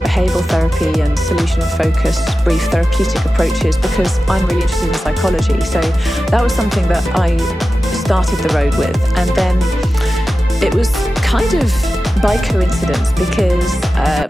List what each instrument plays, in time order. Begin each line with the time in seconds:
Already playing: string section E3 G4, supersaw synth B4
0.05 string section G3 B3 B4, kick, closed hi-hat
0.17 analog synth bass E2, closed hi-hat
0.28 analog synth bass E2, supersaw synth B4, open hi-hat
0.39 analog synth bass E2, closed hi-hat
0.50 supersaw synth B4, kick, clap, closed hi-hat
0.61 analog synth bass E2, closed hi-hat
0.72 analog synth bass E2, supersaw synth C5, open hi-hat
0.83 analog synth bass E2, closed hi-hat
0.94 supersaw synth E5, kick, closed hi-hat
1.05 analog synth bass E2, closed hi-hat
1.16 analog synth bass E2, supersaw synth B4, open hi-hat
1.28 analog synth bass E2, closed hi-hat
1.39 kick, clap, closed hi-hat
1.50 analog synth bass E2, supersaw synth E5, closed hi-hat
1.61 analog synth bass E2, open hi-hat
1.72 analog synth bass E2, closed hi-hat
1.83 string section A3 C4 A4 C5, supersaw synth E5, kick, closed hi-hat
1.94 analog synth bass A1, closed hi-hat
2.05 analog synth bass A1, open hi-hat
2.16 analog synth bass A1, supersaw synth E5, closed hi-hat
2.28 kick, clap, closed hi-hat
2.39 analog synth bass A1, closed hi-hat
2.50 analog synth bass A1, supersaw synth D5, open hi-hat
2.61 analog synth bass A1, closed hi-hat
2.72 kick, closed hi-hat
2.83 analog synth bass A1, supersaw synth C5, closed hi-hat
2.94 analog synth bass A1, open hi-hat
3.05 analog synth bass A1, closed hi-hat
3.16 supersaw synth E5, kick, clap, closed hi-hat
3.28 analog synth bass A1, closed hi-hat
3.39 analog synth bass A1, open hi-hat
3.50 analog synth bass A1, supersaw synth C5, closed hi-hat
3.61 string section F3 A4, kick, closed hi-hat
3.72 analog synth bass F1, closed hi-hat
3.83 analog synth bass F1, supersaw synth B4, clap, open hi-hat
3.94 analog synth bass F1, closed hi-hat
4.05 supersaw synth B4, kick, clap, closed hi-hat
4.16 analog synth bass F1, closed hi-hat
4.28 analog synth bass F1, supersaw synth C5, kick, open hi-hat
4.39 analog synth bass F1, closed hi-hat
4.50 supersaw synth B4, kick, closed hi-hat
4.61 analog synth bass F1, closed hi-hat
4.72 analog synth bass F1, supersaw synth A4, open hi-hat
4.83 analog synth bass F1, closed hi-hat
4.94 clap, closed hi-hat
5.05 analog synth bass F1, supersaw synth A4, closed hi-hat
5.16 analog synth bass F2, open hi-hat
5.28 analog synth bass F1, closed hi-hat
5.39 string section E3 G3 G4 C5, synth arpeggio sound A3, supersaw synth E5, kick, closed hi-hat
5.50 analog synth bass C2, synth arpeggio sound E4, closed hi-hat
5.61 analog synth bass C2, synth arpeggio sound A4, open hi-hat
5.72 analog synth bass C2, synth arpeggio sound C4, supersaw synth E5, closed hi-hat
5.83 synth arpeggio sound E3, kick, clap, closed hi-hat
5.94 analog synth bass C2, synth arpeggio sound A4, closed hi-hat
6.05 analog synth bass C2, synth arpeggio sound E4, supersaw synth D5, open hi-hat
6.17 analog synth bass C2, synth arpeggio sound D4, closed hi-hat
6.28 synth arpeggio sound E4, kick, closed hi-hat
6.39 analog synth bass C2, synth arpeggio sound E4, supersaw synth C5, closed hi-hat
6.50 analog synth bass C2, synth arpeggio sound A4, open hi-hat
6.61 analog synth bass C2, synth arpeggio sound A4, closed hi-hat
6.72 synth arpeggio sound E3, supersaw synth E5, kick, clap, closed hi-hat
6.83 analog synth bass C2, synth arpeggio sound A4, closed hi-hat
6.94 analog synth bass C2, synth arpeggio sound E4, open hi-hat
7.05 analog synth bass C2, synth arpeggio sound D4, supersaw synth B4, closed hi-hat
7.16 string section B3 B4, synth arpeggio sound E4, kick, closed hi-hat
7.28 analog synth bass E2, synth arpeggio sound E4, closed hi-hat
7.39 analog synth bass E2, synth arpeggio sound E4, supersaw synth B4, open hi-hat
7.50 analog synth bass E2, synth arpeggio sound A4, closed hi-hat
7.61 synth arpeggio sound A3, supersaw synth B4, kick, clap, closed hi-hat
7.72 analog synth bass E2, synth arpeggio sound A4, closed hi-hat
7.83 analog synth bass E2, synth arpeggio sound A2, supersaw synth C5, open hi-hat
7.94 analog synth bass E2, synth arpeggio sound A3, closed hi-hat
8.05 synth arpeggio sound A3, supersaw synth E5, kick, closed hi-hat
8.16 analog synth bass E2, synth arpeggio sound A3, closed hi-hat
8.28 analog synth bass E2, synth arpeggio sound E4, supersaw synth B4, open hi-hat
8.39 analog synth bass E2, synth arpeggio sound A4, closed hi-hat
8.50 synth arpeggio sound E3, kick, clap, closed hi-hat
8.61 analog synth bass E2, synth arpeggio sound A4, supersaw synth E5, closed hi-hat
8.72 analog synth bass E2, synth arpeggio sound A2, open hi-hat
8.83 analog synth bass E2, synth arpeggio sound A3, closed hi-hat
8.94 synth arpeggio sound A3, string section A3 C4 A4 C5, supersaw synth C5, kick, closed hi-hat
9.05 analog synth bass A1, synth arpeggio sound E4, closed hi-hat
9.16 analog synth bass A1, synth arpeggio sound A4, open hi-hat
9.28 analog synth bass A1, synth arpeggio sound C4, supersaw synth C5, closed hi-hat
9.39 synth arpeggio sound E3, kick, clap, closed hi-hat
9.50 analog synth bass A1, synth arpeggio sound A4, closed hi-hat
9.61 analog synth bass A1, synth arpeggio sound E4, supersaw synth B4, open hi-hat
9.72 analog synth bass A1, synth arpeggio sound D4, closed hi-hat
9.83 synth arpeggio sound E4, kick, closed hi-hat
9.94 analog synth bass A1, synth arpeggio sound E4, supersaw synth A4, closed hi-hat
10.05 analog synth bass A1, synth arpeggio sound A4, open hi-hat
10.16 analog synth bass A1, synth arpeggio sound A4, closed hi-hat
10.28 synth arpeggio sound E3, supersaw synth C5, kick, clap, closed hi-hat
10.39 analog synth bass A1, synth arpeggio sound A4, closed hi-hat
10.50 analog synth bass A1, synth arpeggio sound E4, open hi-hat
10.61 analog synth bass A1, synth arpeggio sound D4, supersaw synth A4, closed hi-hat
10.72 string section F3 C4, synth arpeggio sound E4, kick, closed hi-hat
10.83 analog synth bass F1, synth arpeggio sound E4, closed hi-hat
10.94 analog synth bass F1, synth arpeggio sound E4, supersaw synth G4, clap, open hi-hat
11.05 analog synth bass F1, synth arpeggio sound A4, closed hi-hat
11.17 synth arpeggio sound A3, supersaw synth G4, kick, clap, closed hi-hat
11.28 analog synth bass F1, synth arpeggio sound A4, closed hi-hat
11.39 analog synth bass F1, synth arpeggio sound A2, supersaw synth A4, open hi-hat
11.50 analog synth bass F1, synth arpeggio sound A3, closed hi-hat
11.61 synth arpeggio sound A3, supersaw synth C5, kick, closed hi-hat
11.72 analog synth bass F1, synth arpeggio sound A3, closed hi-hat
11.83 analog synth bass F1, synth arpeggio sound E4, supersaw synth E5, open hi-hat
11.94 analog synth bass F1, synth arpeggio sound A4, closed hi-hat
12.05 synth arpeggio sound E3, kick, clap, closed hi-hat
12.16 analog synth bass F1, synth arpeggio sound A4, supersaw synth G5, closed hi-hat
12.28 analog synth bass F1, synth arpeggio sound A2, open hi-hat
12.39 analog synth bass F1, synth arpeggio sound A3, closed hi-hat
12.50 string section E3 G3 G4, synth arpeggio sound A3, supersaw synth E5, kick, closed hi-hat
12.61 analog synth bass C2, synth arpeggio sound E4, closed hi-hat
12.72 analog synth bass C2, synth arpeggio sound A4, open hi-hat, high conga
12.83 analog synth bass C2, synth arpeggio sound C4, supersaw synth E5, closed hi-hat
12.94 synth arpeggio sound E3, kick, clap, closed hi-hat
13.05 analog synth bass C2, synth arpeggio sound A4, closed hi-hat
13.16 analog synth bass C2, synth arpeggio sound E4, supersaw synth D5, open hi-hat, high conga
13.28 analog synth bass C2, synth arpeggio sound D4, closed hi-hat, high conga
13.39 synth arpeggio sound E4, kick, closed hi-hat
13.50 analog synth bass C2, synth arpeggio sound E4, supersaw synth C5, closed hi-hat
13.61 analog synth bass C2, synth arpeggio sound A4, open hi-hat
13.72 analog synth bass C2, synth arpeggio sound A4, closed hi-hat
13.83 synth arpeggio sound E3, supersaw synth E5, kick, clap, closed hi-hat
13.94 analog synth bass C2, synth arpeggio sound A4, closed hi-hat
14.05 analog synth bass C2, synth arpeggio sound E4, open hi-hat, high conga
14.16 analog synth bass C2, synth arpeggio sound D4, supersaw synth B4, closed hi-hat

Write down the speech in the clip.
behavioral therapy and solution focused brief therapeutic approaches because i'm really interested in psychology. So that was something that i started the road with. And then it was kind of by coincidence because uh,